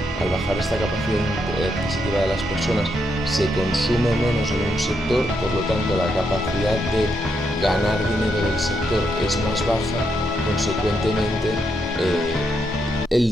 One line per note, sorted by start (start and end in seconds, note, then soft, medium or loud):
0.00 0.11 E1 medium
0.00 0.58 E3 medium
0.00 2.90 E3 medium
0.00 0.09 E3 medium
0.00 0.18 G#3 medium
0.00 0.10 G#3 medium
0.00 0.55 B3 medium
0.00 0.59 B3 medium
0.00 0.57 D4 medium
0.00 2.15 E4 medium
0.00 2.90 G#4 medium
0.00 0.20 B4 medium
0.07 0.17 E3 medium
0.07 0.18 G#3 medium
0.07 0.14 B5 medium
0.15 0.50 E1 medium
0.15 0.25 E3 medium
0.15 0.26 G#3 medium
0.15 0.19 B5 medium
0.20 0.59 G#3 medium
0.20 0.59 G#4 medium
0.20 0.27 C#6 loud
0.26 0.32 E3 medium
0.26 0.33 G#3 medium
0.26 0.35 C#6 medium
0.33 0.40 E3 medium
0.33 0.42 G#3 medium
0.33 0.44 C#6 medium
0.41 0.49 E3 medium
0.41 0.49 G#3 medium
0.41 0.52 C#6 medium
0.49 0.57 E3 medium
0.49 0.57 G#3 medium
0.49 0.60 C#6 medium
0.58 0.89 E1 loud
0.58 0.65 E3 medium
0.58 1.37 E3 medium
0.58 0.66 G#3 medium
0.58 2.92 E4 medium
0.58 2.91 C#5 medium
0.58 1.37 E5 medium
0.58 0.66 G#5 medium
0.65 0.73 E3 medium
0.65 0.74 G#3 medium
0.65 0.74 G#5 medium
0.73 0.80 E3 medium
0.73 0.82 G#3 medium
0.73 0.81 G#5 medium
0.81 0.88 E3 medium
0.81 0.88 G#3 medium
0.81 0.89 G#5 medium
0.89 0.96 E3 medium
0.89 0.96 G#3 medium
0.89 0.96 G#5 medium
0.97 1.29 D2 medium
0.97 1.03 E3 medium
0.97 1.04 G#3 medium
0.97 2.54 G#3 medium
0.97 1.04 G#5 medium
1.04 1.10 E3 medium
1.04 1.12 G#3 medium
1.04 1.12 G#5 medium
1.10 1.18 E3 medium
1.10 1.19 G#3 medium
1.10 1.20 G#5 medium
1.19 1.26 E3 medium
1.19 1.26 G#3 medium
1.19 1.27 G#5 medium
1.26 1.34 E3 medium
1.26 1.34 G#3 medium
1.26 1.34 G#5 medium
1.34 1.68 E1 loud
1.34 1.41 E3 medium
1.34 2.93 E3 medium
1.34 1.42 G#3 medium
1.34 1.77 F#5 medium
1.34 1.41 G#5 medium
1.42 1.49 E3 medium
1.42 1.50 G#3 medium
1.42 1.49 G#5 medium
1.49 1.56 E3 medium
1.49 1.57 G#3 medium
1.49 1.57 G#5 medium
1.56 1.64 E3 medium
1.56 1.65 G#3 medium
1.56 1.64 G#5 medium
1.64 1.71 E3 medium
1.64 1.73 G#3 medium
1.64 1.72 G#5 medium
1.72 2.07 E1 medium
1.72 1.79 E3 medium
1.72 1.80 G#3 medium
1.72 1.80 G#5 medium
1.76 2.94 C#4 medium
1.76 2.14 E5 medium
1.76 1.83 B5 medium
1.80 1.87 E3 medium
1.80 1.87 G#3 medium
1.80 1.91 B5 medium
1.87 1.94 E3 medium
1.87 1.95 G#3 medium
1.91 2.02 E3 medium
1.91 1.99 B5 medium
1.95 2.03 G#3 medium
1.99 2.10 E3 medium
1.99 2.05 B5 medium
2.04 2.10 G#3 medium
2.04 2.12 B5 medium
2.10 2.17 E3 medium
2.10 2.18 G#3 medium
2.10 2.20 B5 medium
2.15 2.46 E1 medium
2.15 2.25 E3 medium
2.15 2.26 G#3 medium
2.15 2.97 E4 medium
2.15 2.94 E5 medium
2.21 2.27 B5 medium
2.25 2.32 E3 medium
2.25 2.33 G#3 medium
2.25 2.35 B5 medium
2.32 2.40 E3 medium
2.32 2.41 G#3 medium
2.32 2.43 B5 medium
2.41 2.49 E3 medium
2.41 2.48 G#3 medium
2.41 2.50 B5 medium
2.49 2.55 E3 medium
2.49 2.56 G#3 medium
2.49 2.55 B5 medium
2.54 2.85 E2 medium
2.54 2.62 E3 medium
2.54 2.94 G#3 medium
2.54 2.63 G#3 medium
2.54 2.63 C#6 medium
2.63 2.70 E3 medium
2.63 2.71 G#3 medium
2.63 2.71 C#6 medium
2.71 2.78 E3 medium
2.71 2.79 G#3 medium
2.71 2.79 C#6 medium
2.79 2.85 E3 medium
2.79 2.86 G#3 medium
2.79 2.87 C#6 medium
2.85 2.93 E3 medium
2.85 2.94 G#3 medium
2.85 2.95 C#6 medium
2.94 3.55 D2 medium
2.94 3.01 D3 medium
2.94 3.71 D3 medium
2.94 5.27 D3 medium
2.94 5.27 A3 medium
2.94 3.01 A3 medium
2.94 5.27 D4 medium
2.94 3.34 A4 loud
2.94 5.27 E5 medium
2.94 3.01 A5 medium
3.01 3.08 D3 medium
3.01 3.09 A3 medium
3.01 3.09 A5 medium
3.09 3.16 D3 medium
3.09 3.17 A3 medium
3.09 3.17 A5 medium
3.16 3.23 D3 medium
3.16 3.24 A3 medium
3.16 3.25 A5 medium
3.23 3.31 D3 medium
3.23 3.32 A3 medium
3.23 3.32 A5 medium
3.31 3.38 D3 medium
3.31 3.40 A3 medium
3.31 4.90 A3 medium
3.31 3.73 C#5 medium
3.31 3.39 A5 medium
3.38 3.46 D3 medium
3.38 3.47 A3 medium
3.38 3.47 A5 medium
3.47 3.54 D3 medium
3.47 3.54 A3 medium
3.47 3.54 A5 medium
3.54 3.61 D3 medium
3.54 3.62 A3 medium
3.54 3.62 A5 medium
3.62 3.69 D3 medium
3.62 3.70 A3 medium
3.62 3.70 A5 medium
3.69 4.03 D2 medium
3.69 3.77 D3 medium
3.69 5.29 D3 medium
3.69 3.77 A3 medium
3.69 4.51 B4 medium
3.69 3.76 A5 medium
3.77 3.85 D3 medium
3.77 3.84 A3 medium
3.77 3.84 A5 medium
3.84 3.93 D3 medium
3.84 3.92 A3 medium
3.84 3.93 A5 medium
3.93 4.00 D3 medium
3.93 4.00 A3 medium
3.93 3.99 A5 medium
3.99 4.06 D3 medium
3.99 4.08 A3 medium
3.99 4.07 A5 medium
4.07 4.14 D3 medium
4.07 4.16 A3 medium
4.07 4.16 A5 medium
4.11 4.42 D2 loud
4.11 4.22 D3 medium
4.11 5.29 D4 medium
4.11 4.20 C#6 loud
4.17 4.23 A3 medium
4.17 4.28 C#6 medium
4.23 4.30 D3 medium
4.23 4.31 A3 medium
4.29 4.37 D3 medium
4.29 4.38 A3 medium
4.29 4.37 C#6 medium
4.37 4.45 D3 medium
4.37 4.45 A3 medium
4.37 4.45 C#6 medium
4.45 4.52 D3 medium
4.45 4.53 A3 medium
4.45 4.53 C#6 medium
4.50 4.81 D2 loud
4.50 4.60 D3 medium
4.50 4.62 A3 medium
4.50 5.30 E4 medium
4.50 4.91 A4 medium
4.50 4.61 C#6 medium
4.61 4.68 D3 medium
4.61 4.68 A3 medium
4.61 4.69 C#6 medium
4.69 4.75 D3 medium
4.69 4.76 A3 medium
4.69 4.77 C#6 medium
4.75 4.83 D3 medium
4.75 4.84 A3 medium
4.75 4.85 C#6 medium
4.83 4.91 D3 medium
4.83 4.91 A3 medium
4.83 4.90 C#6 medium
4.89 5.20 D#2 medium
4.89 4.99 D3 medium
4.89 5.30 A3 medium
4.89 4.98 A3 medium
4.89 5.30 G#4 medium
4.89 4.98 D6 medium
4.98 5.06 D3 medium
4.98 5.06 A3 medium
4.98 5.05 D6 medium
5.06 5.14 D3 medium
5.06 5.14 A3 medium
5.06 5.12 D6 medium
5.13 5.21 D3 medium
5.13 5.22 A3 medium
5.13 5.19 D6 medium
5.20 5.29 D3 medium
5.20 5.30 A3 medium
5.20 5.27 D6 medium
5.28 5.55 E1 loud
5.28 6.08 E3 loud
5.28 6.47 E3 medium
5.28 5.71 G#3 loud
5.28 5.70 B3 loud
5.28 13.05 E4 medium
5.28 5.69 E4 loud
5.28 12.31 G#4 medium
5.28 9.95 B4 medium
5.28 5.36 E5 medium
5.28 6.08 E5 loud
5.28 12.31 G#5 medium
5.36 5.44 E5 medium
5.44 5.51 E5 medium
5.52 5.59 E5 medium
5.59 5.67 E5 medium
5.67 5.95 D2 loud
5.67 6.86 G#3 medium
5.67 6.10 B3 medium
5.67 6.11 E4 medium
5.67 5.74 E5 medium
5.72 6.09 G#3 medium
5.72 5.82 E5 medium
5.82 5.89 E5 medium
5.89 5.97 E5 medium
5.98 6.04 E5 medium
6.04 6.34 E1 loud
6.04 8.04 B3 medium
6.04 6.12 E5 medium
6.04 6.47 F#5 medium
6.08 6.86 E3 medium
6.08 6.50 G#3 medium
6.08 6.48 B3 medium
6.08 6.47 E4 medium
6.08 6.19 E5 medium
6.20 6.27 E5 medium
6.28 6.35 E5 medium
6.35 6.43 E5 medium
6.46 6.73 E1 loud
6.46 7.64 E3 medium
6.46 6.87 G#3 medium
6.46 6.87 B3 medium
6.46 6.88 E4 medium
6.46 6.85 E5 medium
6.46 6.55 G#5 medium
6.55 6.61 G#5 medium
6.62 6.69 G#5 medium
6.70 6.77 G#5 medium
6.77 6.85 G#5 medium
6.85 7.13 E1 medium
6.85 7.65 E3 medium
6.85 8.03 G#3 medium
6.85 7.28 G#3 medium
6.85 7.26 B3 medium
6.85 7.25 E4 medium
6.85 7.65 E5 medium
6.85 6.92 G#5 medium
6.93 7.00 G#5 medium
7.01 7.08 G#5 medium
7.08 7.15 G#5 medium
7.15 7.22 G#5 medium
7.22 7.51 D2 loud
7.22 9.60 E4 medium
7.22 7.67 E4 medium
7.22 7.30 G#5 medium
7.27 7.66 G#3 medium
7.27 7.65 B3 medium
7.27 7.38 G#5 medium
7.38 7.45 G#5 medium
7.46 7.53 G#5 medium
7.53 7.61 G#5 medium
7.61 7.90 E1 loud
7.61 8.82 E3 medium
7.61 8.43 E3 loud
7.61 8.04 B4 loud
7.61 7.71 F#5 medium
7.61 7.63 G#5 medium
7.66 8.06 G#3 loud
7.66 8.05 B3 loud
7.66 8.04 E4 loud
7.72 7.79 F#5 medium
7.79 7.86 F#5 medium
7.87 7.94 F#5 medium
7.94 8.01 F#5 medium
8.02 8.30 E1 loud
8.02 9.20 G#3 medium
8.02 8.45 E4 medium
8.02 8.43 D5 medium
8.02 8.08 F#5 medium
8.06 8.44 G#3 medium
8.06 8.44 B3 medium
8.06 8.16 F#5 medium
8.17 8.24 F#5 medium
8.25 8.32 F#5 medium
8.32 8.39 F#5 medium
8.40 8.69 E1 loud
8.40 9.20 E3 medium
8.40 10.00 B3 medium
8.40 9.22 C#5 medium
8.40 8.47 F#5 medium
8.44 8.83 G#3 medium
8.44 8.82 B3 medium
8.44 8.82 E4 medium
8.44 8.55 F#5 medium
8.55 8.63 F#5 medium
8.63 8.70 F#5 medium
8.71 8.78 F#5 medium
8.79 9.08 E1 loud
8.79 9.23 E4 medium
8.79 8.88 E5 loud
8.79 8.86 F#5 medium
8.83 9.99 E3 medium
8.83 9.21 G#3 medium
8.83 9.21 B3 medium
8.89 8.96 E5 medium
8.97 9.04 E5 medium
9.05 9.12 E5 medium
9.12 9.20 E5 loud
9.20 9.48 E1 loud
9.20 9.98 E3 medium
9.20 10.00 G#3 medium
9.20 9.62 G#3 medium
9.20 9.61 B3 medium
9.20 9.60 E4 loud
9.20 9.61 B4 medium
9.20 9.27 E5 medium
9.27 9.34 E5 medium
9.34 9.42 E5 medium
9.43 9.51 E5 medium
9.52 9.59 E5 medium
9.59 9.87 E1 loud
9.59 9.98 B3 medium
9.59 11.95 E4 medium
9.59 10.01 E4 medium
9.59 10.00 G#4 medium
9.59 9.67 E5 medium
9.63 9.99 G#3 medium
9.98 10.26 E1 loud
9.98 10.77 E3 loud
9.98 11.16 E3 medium
9.98 10.40 G#3 loud
9.98 10.38 C#4 loud
9.98 10.38 E4 loud
9.98 12.32 C#5 medium
9.98 10.05 E5 loud
9.98 10.78 E5 loud
10.05 10.13 E5 medium
10.15 10.20 E5 medium
10.21 10.28 E5 medium
10.28 10.35 E5 medium
10.36 10.65 D2 loud
10.36 11.55 G#3 medium
10.36 10.78 C#4 medium
10.36 10.79 E4 medium
10.36 10.43 E5 medium
10.41 10.77 G#3 medium
10.41 10.51 E5 medium
10.51 10.59 E5 medium
10.60 10.67 E5 medium
10.68 10.75 E5 medium
10.75 11.04 E1 loud
10.75 11.55 E3 medium
10.75 11.17 G#3 medium
10.75 12.35 C#4 medium
10.75 10.81 E5 medium
10.75 11.18 F#5 medium
10.79 11.16 C#4 medium
10.79 11.15 E4 medium
10.79 10.89 E5 medium
10.90 10.98 E5 medium
10.98 11.06 E5 medium
11.06 11.12 E5 medium
11.12 12.34 E3 medium
11.12 11.58 E4 medium
11.12 11.20 E5 medium
11.12 11.23 G#5 loud
11.17 11.44 E1 loud
11.17 11.56 G#3 medium
11.17 11.56 C#4 medium
11.17 11.55 E5 medium
11.23 11.31 G#5 medium
11.31 11.38 G#5 medium
11.39 11.46 G#5 medium
11.46 11.54 G#5 medium
11.54 11.83 E1 medium
11.54 12.34 E3 medium
11.54 12.35 G#3 medium
11.54 11.96 G#3 medium
11.54 11.95 C#4 medium
11.54 12.35 E5 medium
11.54 11.62 G#5 medium
11.59 11.95 E4 medium
11.59 11.70 G#5 medium
11.70 11.77 G#5 medium
11.77 11.84 G#5 loud
11.84 11.92 G#5 medium
11.92 12.22 E2 loud
11.92 12.33 C#4 medium
11.92 12.37 E4 medium
11.92 12.36 E4 medium
11.92 12.00 G#5 medium
11.98 12.34 G#3 medium
11.98 12.07 G#5 medium
12.08 12.15 G#5 medium
12.16 12.21 G#5 medium
12.22 12.30 G#5 medium
12.31 12.61 D2 loud
12.31 13.05 D3 medium
12.31 13.05 D3 loud
12.31 13.05 A4 medium
12.31 12.74 A4 loud
12.31 13.05 D5 medium
12.31 12.33 G#5 medium
12.31 12.41 A5 medium
12.35 12.74 A3 loud
12.35 12.73 D4 loud
12.35 12.73 E4 loud
12.35 13.05 A5 medium
12.41 12.49 A5 medium
12.49 12.56 A5 medium
12.57 12.64 A5 medium
12.65 12.72 A5 medium
12.72 13.00 D2 loud
12.72 13.05 A3 medium
12.72 13.05 D4 medium
12.72 13.05 E4 medium
12.72 13.05 D5 medium
12.72 12.79 A5 medium
12.79 12.86 A5 medium
12.87 12.94 A5 medium
12.95 13.03 A5 medium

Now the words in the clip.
al bajar esta capacidad adquisitiva de las personas se consume menos en un sector, por lo tanto la capacidad de ganar dinero del sector es más baja, consecuentemente eh, el